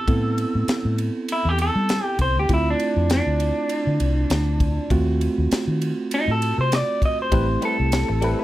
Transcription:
Already playing: clean electric guitar A4
0.07 fingered electric bass A2, tine electric piano B3 C4 E4 A4, kick, ride
0.38 ride
0.55 fingered electric bass A2
0.68 muted fingered electric bass stroke, snare, ride
0.85 fingered electric bass A2
0.98 ride
1.29 clean electric guitar E4, ride
1.45 fingered electric bass E2, clean electric guitar G4
1.58 clean electric guitar A4, ride
1.76 fingered electric bass G3
1.89 snare, ride
2.04 clean electric guitar G4
2.19 fingered electric bass C2, clean electric guitar C5, kick, ride
2.36 fingered electric bass D2, clean electric guitar G4
2.49 fingered electric bass D2, tine electric piano A3 C4 E4 F4, kick, ride
2.54 clean electric guitar E4
2.70 clean electric guitar D4
2.80 ride
2.96 fingered electric bass F2
3.10 clean electric guitar D4, snare, ride
3.27 fingered electric bass D2
3.40 ride
3.69 ride
3.87 fingered electric bass D3
4.00 fingered electric bass C2, ride
4.30 fingered electric bass D2, snare, ride
4.60 kick, ride
4.90 fingered electric bass D#2, tine electric piano A3 C4 F4 F#4, kick, ride
5.21 ride
5.38 fingered electric bass D#2
5.51 muted fingered electric bass stroke, snare, ride
5.67 fingered electric bass D#3
5.82 ride
6.11 clean electric guitar D#4, ride
6.28 fingered electric bass A2, clean electric guitar A4
6.42 ride
6.58 fingered electric bass C3, clean electric guitar C5
6.72 clean electric guitar D5, snare, ride
7.02 clean electric guitar D#5, kick, ride
7.22 clean electric guitar C5
7.32 fingered electric bass A1, clean electric guitar G3 C4 E4 B4, tine electric piano A3 C4 E4 G4, kick, ride
7.49 muted clean electric guitar stroke
7.62 clean electric guitar G3 C4 E4 A4 B4, ride
7.78 fingered electric bass C2, muted clean electric guitar stroke
7.92 snare, ride
8.09 fingered electric bass A1, muted clean electric guitar stroke
8.22 clean electric guitar G3 C4 E4 B4, ride
8.39 clean electric guitar E4 B4

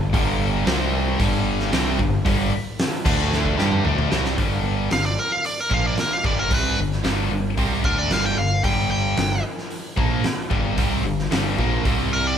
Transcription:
Already playing: picked electric bass G1
0.13 picked electric bass G1, distorted electric guitar G2 D3 G3, kick, open hi-hat
0.66 picked electric bass C2, distorted electric guitar C3 G3 C4, snare, open hi-hat
1.19 picked electric bass G1, distorted electric guitar G2 D3 G3, kick, open hi-hat
1.60 snare
1.72 picked electric bass C2, distorted electric guitar C3 G3 C4, snare, open hi-hat
1.99 picked electric bass G1, distorted electric guitar G2 D3, kick
2.25 picked electric bass G1, distorted electric guitar G2 D3 G3, kick, open hi-hat
2.79 snare, open hi-hat
3.05 picked electric bass D2, distorted electric guitar D3 A3 D4, kick, crash
3.33 snare
3.45 kick
3.58 picked electric bass G2, distorted electric guitar G3 D4 G4, snare
3.72 mid tom
3.84 picked electric bass D2, distorted electric guitar D3 A3 D4, mid tom
3.98 mid tom
4.10 picked electric bass C2, distorted electric guitar C3 G3 C4, snare
4.25 snare
4.37 picked electric bass G1, distorted electric guitar G2 D3 G3, kick, open hi-hat
4.90 picked electric bass G1, distorted electric guitar G2 D3, lead electric guitar F5, snare, open hi-hat
5.06 lead electric guitar D5
5.19 lead electric guitar A#4
5.32 lead electric guitar F5
5.44 lead electric guitar D5, open hi-hat
5.60 lead electric guitar A#4
5.70 picked electric bass A#1, distorted electric guitar A#2 F3 A#3, lead electric guitar F5, kick
5.87 lead electric guitar D5
5.97 lead electric guitar A#4, snare, open hi-hat
6.13 lead electric guitar F5
6.24 picked electric bass G1, distorted electric guitar G2 D3 G3, lead electric guitar D5, kick
6.39 lead electric guitar A#4
6.50 picked electric bass C2, distorted electric guitar C3 G3 C4, lead electric guitar B4, kick, open hi-hat
6.77 picked electric bass G1, distorted electric guitar G2 D3
6.92 snare
7.04 picked electric bass G1, distorted electric guitar G2 D3 G3, snare, open hi-hat
7.31 picked electric bass G1, distorted electric guitar G2 D3
7.57 picked electric bass C2, distorted electric guitar C3 G3 C4, kick, open hi-hat
7.84 picked electric bass D2, distorted electric guitar D3 A3 D4, lead electric guitar A#4, kick
7.99 lead electric guitar D5
8.10 picked electric bass G1, distorted electric guitar G2 D3 G3, lead electric guitar F5, snare, open hi-hat
8.25 lead electric guitar G5
8.37 picked electric bass G1, distorted electric guitar G2 D3, lead electric guitar F5
8.63 picked electric bass G1, distorted electric guitar G2 D3 G3, lead electric guitar G5, kick, open hi-hat
8.91 lead electric guitar G5
9.17 picked electric bass G1, distorted electric guitar G2 D3, snare, open hi-hat
9.58 snare
9.71 open hi-hat
9.97 picked electric bass A#1, distorted electric guitar A#2 F3 A#3, kick
10.24 snare, open hi-hat
10.50 picked electric bass G1, distorted electric guitar G2 D3 G3, kick
10.77 picked electric bass C2, distorted electric guitar C3 G3 C4, kick, open hi-hat
11.04 picked electric bass G1, distorted electric guitar G2 D3
11.19 snare
11.31 picked electric bass G1, distorted electric guitar G2 D3 G3, snare, open hi-hat
11.58 picked electric bass A#1, distorted electric guitar A#2 F3 A#3, kick
11.85 picked electric bass C2, distorted electric guitar C3 G3 C4, kick, open hi-hat
12.13 lead electric guitar A#4
12.27 lead electric guitar D5

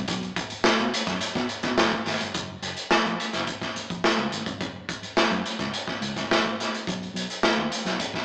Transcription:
0.08 fingered electric bass B1, kick, closed hi-hat
0.23 closed hi-hat
0.36 kick, closed hi-hat
0.50 muted fingered electric bass stroke, closed hi-hat
0.64 muted fingered electric bass stroke, snare
0.79 fingered electric bass B2, closed hi-hat
0.94 closed hi-hat
1.07 fingered electric bass F#2, kick, snare, closed hi-hat
1.21 closed hi-hat
1.35 fingered electric bass B2, kick, snare, closed hi-hat
1.49 closed hi-hat
1.63 fingered electric bass B2, kick, snare, closed hi-hat
1.78 fingered electric bass F#1, snare
1.91 kick, closed hi-hat
2.06 fingered electric bass G#1, snare, open hi-hat
2.21 fingered electric bass G1, closed hi-hat
2.34 fingered electric bass F#1, kick, closed hi-hat
2.62 fingered electric bass F#1, closed hi-hat
2.77 closed hi-hat
2.91 muted fingered electric bass stroke, snare
3.05 fingered electric bass A#1, closed hi-hat
3.20 closed hi-hat
3.33 fingered electric bass F#1, snare, closed hi-hat
3.47 kick, closed hi-hat
3.62 kick, snare, closed hi-hat
3.76 muted fingered electric bass stroke, closed hi-hat
3.90 fingered electric bass A#1, kick, closed hi-hat
4.04 snare
4.18 fingered electric bass C#2, closed hi-hat
4.32 fingered electric bass G#1, closed hi-hat
4.46 fingered electric bass G1, kick, closed hi-hat
4.61 fingered electric bass F#1, kick, closed hi-hat
4.89 kick, closed hi-hat
5.03 muted fingered electric bass stroke, closed hi-hat
5.17 muted fingered electric bass stroke, snare
5.31 fingered electric bass F#2, closed hi-hat
5.46 closed hi-hat
5.59 fingered electric bass C#2, kick, snare, closed hi-hat
5.73 closed hi-hat
5.88 kick, snare
6.01 fingered electric bass C#2, closed hi-hat
6.16 kick, snare, closed hi-hat
6.31 snare
6.45 kick, closed hi-hat
6.60 snare, closed hi-hat
6.74 closed hi-hat
6.87 fingered electric bass B1, kick, closed hi-hat
7.03 closed hi-hat
7.14 fingered electric bass B1, closed hi-hat
7.30 closed hi-hat
7.43 muted fingered electric bass stroke, snare
7.57 fingered electric bass D#2
7.72 closed hi-hat
7.85 fingered electric bass B1, snare, closed hi-hat
8.00 kick, closed hi-hat
8.14 kick, snare

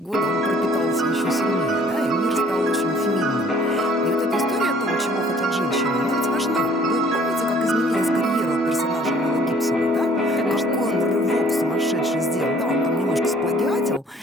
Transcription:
0.13 clean electric guitar C#3 G#3 B3, synth bell C#6 E6
0.17 clean electric guitar E4
0.43 synth bell E6 G#6
0.99 synth bell D#6 F#6
1.25 clean electric guitar C#3 G#3 B3 E4
1.40 synth bell C#6 E6
1.53 clean electric guitar G#3 B3 E4
1.68 synth bell D#6 F#6
2.10 synth bell C#6 E6
2.36 clean electric guitar C#3 G#3 B3, synth bell C#6 E6
2.41 clean electric guitar E4
2.66 synth bell E6 G#6
3.21 synth bell D#6 F#6
3.49 clean electric guitar C#3 G#3 B3 E4
3.77 clean electric guitar G#3 B3 E4, synth bell C#6 E6
4.32 clean electric guitar C#3 G#3 B3 F4, synth bell G#5 C#6
4.60 synth bell C#6 F6
4.87 clean electric guitar G#3 B3 F4, synth bell F6 G#6
5.43 synth bell C#6 F6
5.71 clean electric guitar C#3 G#3 B3 F4
5.85 synth bell B5 E6
6.13 synth bell C#6 F6
6.55 clean electric guitar F#2 C#3 E3 B3 E4, synth bell C#6 E6
6.84 synth bell C#6 E6
7.10 clean electric guitar E3 B3 E4, synth bell E6 G#6
7.69 synth bell D#6 F#6
7.93 clean electric guitar F#2 C#3 E3 B3 E4
8.21 clean electric guitar E3 B3 E4, synth bell C#6 E6
8.79 synth bell A#5 C#6
9.05 clean electric guitar C#3 G#3 B3 E4
9.46 clean electric guitar G#3 B3 E4
9.74 clean electric guitar G#3 B3 E4
10.16 clean electric guitar C#3 G#3 B3 E4
10.44 clean electric guitar C#3 G#3 B3 E4
10.87 clean electric guitar G#3 B3 E4
11.28 clean electric guitar C#3 G#3 B3 E4
11.71 clean electric guitar G#3 B3 E4
11.98 clean electric guitar G#3 B3 E4
12.40 clean electric guitar C#3 G#3 B3 E4
12.67 clean electric guitar C#3 G#3 B3 E4
13.09 clean electric guitar G#3 B3 E4
13.22 clean electric guitar C#3 G#3 B3 F4
13.93 clean electric guitar F4

